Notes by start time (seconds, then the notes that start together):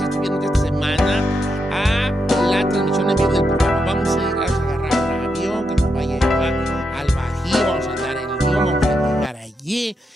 Already playing: G1 G2 D3 B3 D4 G4 B4 D5
0.12 closed hi-hat
0.55 F#1, kick, closed hi-hat
0.98 G1 G2 D3 G3 B3 D4 G4 D5, kick, crash
1.42 closed hi-hat
1.85 G1, kick, closed hi-hat
2.29 B3 D4 F#4 G4 A#4, snare, closed hi-hat
2.38 B4
2.73 G4, closed hi-hat
3.17 D#1 D3 G3 B3 E4 G4 B4, closed hi-hat
3.59 E1 E3 G3 B3 E4 G4 D5, kick, closed hi-hat
3.68 E5
4.05 A4, closed hi-hat
4.47 E1 G4, snare, closed hi-hat
4.90 G3 B3 E4 G4 E5, snare, closed hi-hat
5.35 closed hi-hat
5.78 D#1, kick, closed hi-hat
6.21 E1 E3 G3 C4 E4 G4 D5, kick, closed hi-hat
6.30 E5
6.66 closed hi-hat
7.08 E1, kick, closed hi-hat
7.51 C4 E4 F#4 G4 D#5, snare, closed hi-hat
7.61 E5
7.90 F#4
7.97 G4, snare, closed hi-hat
8.39 C#2 D4 F#4 B4, closed hi-hat
8.82 D2 D3 F#3 A3 D4 F#4 D5, kick, closed hi-hat